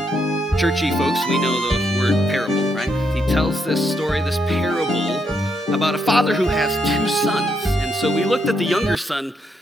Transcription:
0.00 0.55 G#4 medium
0.08 0.33 G#3 medium
0.08 0.17 G5 medium
0.12 0.33 D#3 medium
0.12 0.33 C4 medium
0.12 0.33 D#4 medium
0.12 0.53 G#5 medium
0.51 1.03 F2 medium
0.51 0.92 A4 loud
0.51 0.94 F5 medium
0.90 1.11 F3 medium
0.90 1.12 A3 medium
0.90 1.12 C4 soft
0.90 1.12 D4 medium
0.90 1.71 F4 medium
0.90 1.24 A5 loud
1.22 1.35 B5 loud
1.28 1.50 F3 medium
1.28 1.51 A3 medium
1.28 1.50 C4 medium
1.28 1.50 D4 medium
1.33 1.72 C6 loud
1.70 2.22 G2 medium
1.70 2.47 G4 medium
1.70 2.13 D5 loud
2.08 2.30 D3 medium
2.08 2.30 G3 medium
2.08 2.30 B3 medium
2.08 2.30 D4 medium
2.08 2.48 D#5 medium
2.48 2.69 D3 medium
2.48 2.69 G3 medium
2.48 2.69 B3 medium
2.48 2.69 D4 medium
2.48 2.89 G4 medium
2.48 2.73 D5 medium
2.77 2.88 D5 medium
2.87 3.39 C2 medium
2.87 3.24 D#4 medium
2.87 3.65 C5 medium
3.27 3.48 D#3 medium
3.27 3.49 G3 medium
3.27 3.49 C4 medium
3.27 3.49 D4 medium
3.27 3.69 F4 medium
3.66 3.89 D#3 medium
3.66 3.89 G3 medium
3.66 3.89 C4 medium
3.66 3.89 D4 medium
3.66 4.04 G4 medium
3.90 4.10 D5 medium
4.08 4.60 F2 medium
4.08 5.31 G#4 loud
4.08 4.72 D#5 medium
4.49 4.70 F3 medium
4.49 4.70 G#3 soft
4.49 4.70 C4 medium
4.49 4.70 D#4 medium
4.70 4.91 G5 medium
4.88 5.09 F3 medium
4.88 5.09 G#3 soft
4.88 5.09 C4 medium
4.88 5.09 D#4 medium
4.88 5.10 F5 medium
5.09 5.26 D#5 medium
5.26 5.42 G2 medium
5.26 5.64 A#4 medium
5.26 6.02 D5 medium
5.67 5.88 D3 medium
5.67 5.88 G3 medium
5.67 5.88 A#3 medium
5.67 5.89 D4 medium
5.67 5.76 G4 loud
5.86 6.06 G4 medium
6.06 6.28 D3 medium
6.06 6.28 G3 medium
6.06 6.28 A#3 medium
6.06 6.28 D4 medium
6.06 6.43 A#4 medium
6.30 6.46 D#5 medium
6.44 6.97 D2 medium
6.44 7.67 G#4 loud
6.44 6.54 F5 medium
6.52 6.59 D#5 medium
6.58 7.07 F5 loud
6.83 7.05 D3 medium
6.83 7.05 F3 soft
6.83 7.05 G#3 medium
6.83 7.06 D4 medium
7.06 7.24 G#5 medium
7.22 7.44 D3 medium
7.22 7.45 F3 medium
7.22 7.44 G#3 medium
7.22 7.45 D4 medium
7.22 7.49 G#5 medium
7.48 7.67 G5 medium
7.63 7.78 G1 medium
7.63 8.60 G4 medium
7.63 8.44 F5 loud
8.02 8.24 D3 medium
8.02 8.24 G3 medium
8.02 8.24 B3 medium
8.02 8.24 D4 medium
8.44 8.65 D3 medium
8.44 8.65 G3 medium
8.44 8.65 B3 medium
8.44 8.65 D4 medium
8.67 8.87 D5 medium
8.82 8.95 G#1 medium
8.82 8.95 G#4 loud
8.82 8.95 D#5 medium

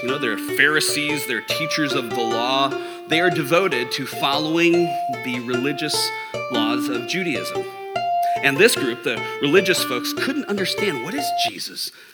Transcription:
0.08 0.47 D4 medium
0.48 0.88 F#4 medium
0.89 1.08 D5 medium
1.09 1.48 A4 medium
1.50 1.89 D5 medium
1.90 2.10 F4 medium
2.11 2.30 G4 medium
2.31 2.70 D4 medium
2.71 3.10 F4 medium
3.12 3.31 F5 medium
3.31 3.71 F4 medium
3.72 4.11 A4 medium
4.12 4.32 F5 medium
4.33 4.72 C5 medium
4.73 5.12 F5 medium
5.13 5.33 A4 medium
5.34 5.53 C5 medium
5.54 5.93 F4 medium
5.94 6.33 A4 medium
6.34 6.54 D5 medium
6.54 6.93 D4 medium
6.94 7.34 F4 medium
7.35 7.55 D5 medium
7.55 7.94 G4 medium
7.96 8.35 F5 medium
8.36 8.56 A4 medium
8.56 8.76 C5 medium
8.76 9.15 F4 medium
9.17 9.56 A4 medium
9.57 9.76 D5 medium
9.77 10.16 D4 medium
10.17 10.56 F4 medium
10.58 10.77 D5 medium
10.78 11.17 A4 medium
11.18 11.48 F5 medium

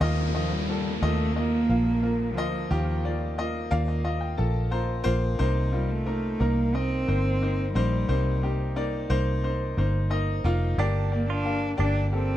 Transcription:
0.00 0.98 D#2 medium
0.00 0.98 D#3 medium
0.00 0.29 A#3 medium
0.00 0.30 F4 medium
0.00 0.30 D#5 loud
0.00 downlifter medium
0.34 0.53 F3 medium
0.34 0.63 A#3 medium
0.34 0.63 F4 medium
0.34 0.64 D#5 medium
0.52 1.00 G3 medium
0.68 0.97 A#3 medium
0.68 0.98 F4 medium
0.68 0.98 A4 medium
1.01 1.66 D#2 medium
1.01 1.35 A3 medium
1.01 1.31 A#3 medium
1.01 1.31 F4 medium
1.01 1.31 D#5 medium
1.34 2.35 A#3 loud
1.34 1.65 A#3 medium
1.34 1.65 F4 medium
1.34 1.65 D#5 medium
1.69 2.37 A#1 medium
1.69 1.98 A#3 medium
1.69 1.99 F4 medium
1.69 1.99 F5 medium
2.02 2.32 A#3 medium
2.02 2.32 F4 medium
2.02 2.32 A#4 medium
2.34 2.68 D2 medium
2.34 3.37 F3 medium
2.34 2.66 A#3 medium
2.34 2.66 F4 medium
2.38 2.66 D#5 loud
2.71 3.68 D#2 loud
2.71 3.68 D#3 medium
2.71 3.00 A#3 medium
2.71 2.99 F4 medium
2.71 3.00 G4 medium
3.04 3.33 A#3 medium
3.04 3.34 F4 medium
3.04 3.34 D5 medium
3.38 3.67 A#3 medium
3.38 3.67 F4 medium
3.38 3.67 D#5 medium
3.71 4.35 D#2 medium
3.71 4.00 A#3 loud
3.71 4.00 F4 medium
3.71 3.87 D5 medium
3.71 4.00 F5 loud
3.88 4.03 D#5 medium
4.04 4.34 A#3 medium
4.04 4.34 F4 medium
4.04 4.34 D#5 medium
4.04 4.21 F5 medium
4.21 4.37 G5 medium
4.37 5.03 A#1 medium
4.37 4.67 A#3 medium
4.37 4.67 F4 medium
4.37 4.67 A4 medium
4.37 4.70 A5 medium
4.71 5.01 A#3 medium
4.71 5.01 F4 medium
4.71 5.01 C5 medium
4.71 5.03 A#5 medium
5.04 5.38 A#1 medium
5.04 5.34 A#3 loud
5.04 5.34 F4 medium
5.04 5.34 C5 loud
5.04 5.37 C6 medium
5.39 6.37 C2 medium
5.39 6.37 C3 medium
5.39 5.68 A#3 loud
5.39 5.68 D#4 medium
5.39 5.68 C5 loud
5.73 5.93 G3 medium
5.73 6.02 A#3 medium
5.73 6.02 D#4 medium
5.73 6.02 F4 medium
5.92 6.42 A3 medium
6.06 6.36 A#3 medium
6.06 6.36 D#4 medium
6.06 6.36 A#4 medium
6.40 7.04 C2 medium
6.40 6.69 A#3 medium
6.40 6.76 A#3 medium
6.40 6.70 D#4 medium
6.40 6.70 A#4 medium
6.74 7.03 A#3 medium
6.74 7.74 C4 loud
6.74 7.04 D#4 medium
6.74 7.04 D#5 medium
7.08 7.72 G1 medium
7.08 7.37 A#3 medium
7.08 7.37 D#4 medium
7.08 7.37 C5 medium
7.42 7.71 A#3 medium
7.42 7.71 D#4 medium
7.42 7.71 C5 medium
7.74 8.07 A#1 medium
7.74 8.72 G3 medium
7.74 8.04 A#3 medium
7.74 8.04 D#4 medium
7.74 8.05 C5 loud
8.09 9.06 C2 medium
8.09 9.06 C3 medium
8.09 8.38 A#3 medium
8.09 8.38 D#4 medium
8.09 8.38 C5 medium
8.43 8.72 A#3 medium
8.43 8.72 D#4 medium
8.43 8.72 G4 medium
8.76 9.05 A#3 medium
8.76 9.05 D#4 medium
8.76 9.05 D5 medium
9.10 9.74 C2 medium
9.10 9.39 A#3 medium
9.10 9.39 D#4 medium
9.10 9.39 C5 loud
9.44 9.73 A#3 medium
9.44 9.73 D#4 medium
9.44 9.73 C5 medium
9.77 10.41 G1 medium
9.77 10.06 A#3 medium
9.77 10.07 D#4 medium
9.77 10.07 C5 medium
10.10 10.39 A#3 medium
10.10 10.40 D#4 medium
10.10 10.40 D#5 medium
10.44 10.76 F1 medium
10.44 10.73 A#3 medium
10.44 10.74 D#4 medium
10.44 10.74 F4 loud
10.78 11.75 G1 medium
10.78 11.76 G2 medium
10.78 11.07 A#3 loud
10.78 11.11 D4 medium
10.78 11.07 G4 medium
10.78 11.07 D5 loud
11.11 11.41 A#3 medium
11.11 11.29 A#3 medium
11.11 11.41 G4 medium
11.11 11.41 D5 medium
11.30 11.76 D4 loud
11.30 11.62 F4 medium
11.45 11.74 A#3 medium
11.45 11.74 G4 medium
11.45 11.74 F5 medium
11.77 12.36 G1 medium
11.77 12.07 A#3 medium
11.77 11.96 D4 medium
11.77 12.11 D4 medium
11.77 12.07 G4 medium
11.77 12.07 D5 medium
12.12 12.36 A#3 medium
12.12 12.36 C4 medium
12.12 12.36 G4 medium
12.12 12.36 A4 medium

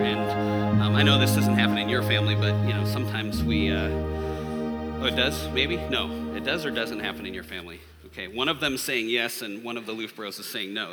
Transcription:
0.00 0.68 G#2 soft
0.00 3.02 G#2 soft
0.00 3.06 G#3 soft
0.00 0.73 C4 soft
0.00 0.36 D#4 soft
0.00 3.02 D#4 soft
0.00 0.56 G#4 soft
0.00 3.03 G#4 soft
0.00 0.19 C5 soft
0.00 3.07 C5 soft
0.00 0.71 F5 medium
0.36 0.95 D#4 soft
0.71 3.30 G#2 soft
0.71 1.10 D#5 soft
1.10 1.76 C4 soft
1.10 1.92 F5 medium
1.50 2.18 D#4 soft
1.91 2.65 C5 soft
1.91 3.31 D#5 soft
2.37 3.14 G#4 soft
2.85 3.33 D#4 soft
3.32 7.03 D#2 soft
3.32 7.04 A#3 soft
3.32 7.05 D#4 soft
3.32 7.05 G4 soft
3.32 7.04 A#4 soft
3.32 7.03 D#5 soft
3.39 7.10 D#3 soft
3.46 7.17 A#3 soft
3.53 7.24 D#4 soft
3.60 7.31 G4 soft
3.67 7.38 D#5 soft

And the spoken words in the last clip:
And um, I know this doesn't happen in your family, but, you know, sometimes we, uh, oh, it does? Maybe? No. It does or doesn't happen in your family? Okay, one of them saying yes, and one of the Loof Bros is saying no.